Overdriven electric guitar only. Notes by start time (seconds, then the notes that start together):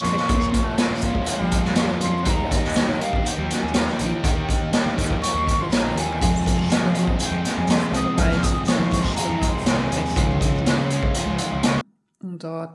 Already playing: A#2 F3
0.04 A#3 C#4 F4
0.30 A#2 F3 A#3 C#4 F4
0.78 F3 A#3 C#4 F4
1.05 A#3 C#4 F4
1.27 F3 A#3 C#4 F4
1.76 A#2 F3 A#3 C#4 F4
2.01 A#3 C#4 F4
2.24 D#3 A#3 D#4 G4
2.74 D#3 A#3 D#4 G4
2.98 A#3 D#4 G4
3.22 D#3 A#3 D#4 G4
3.73 D#3 A#3 D#4 G4
3.98 A#3 D#4 G4
4.23 D#3 A#3 D#4 G4
4.71 D#3 A#3 D#4 G4
4.96 A#3 D#4 G4
5.20 D#3 A#3 D#4 G4
5.72 D#3 A#3 D#4 G4
5.96 A#3 D#4 G4
6.20 F2 C3 F3 G#3 C4 G#4
6.69 F3 G#3 C4 G#4
6.94 F3 G#3 C4 G#4
7.19 F3 G#3 C4 G#4
7.69 F2 C3 F3 G#3 C4 G#4
7.94 F3 G#3 C4 G#4
8.18 F2 C3 F3 G#3 C4 G#4
8.68 F3 G#3 C4 G#4
8.93 F3 G#3 C4 G#4
9.17 F3 G#3 C4 G#4
9.67 F2 C3 F3 G#3 C4 G#4
9.90 F3 G#3 C4 G#4
10.15 C#3 F3 G#3 C#4 F4
10.65 F3 G#3 C#4 F4
10.90 G#3 C#4 F4
11.15 F3 G#3 C#4 F4
11.64 C#3 F3 G#3 C#4 F4